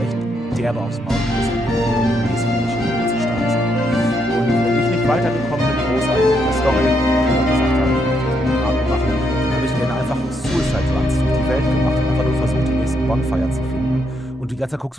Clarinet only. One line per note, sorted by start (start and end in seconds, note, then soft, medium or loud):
0.00 0.52 A#3 medium
1.10 1.69 F5 loud
1.67 2.23 D5 medium
2.23 3.94 F5 loud
3.92 4.50 G5 loud
4.49 5.06 F5 loud
5.04 5.59 D5 loud
5.60 6.14 D#5 loud
6.15 7.29 C5 loud
7.27 8.15 F5 loud
8.44 9.03 D#5 medium
9.07 9.17 C5 medium
9.29 9.51 A#4 medium
9.50 9.74 A4 medium
9.73 10.08 G4 medium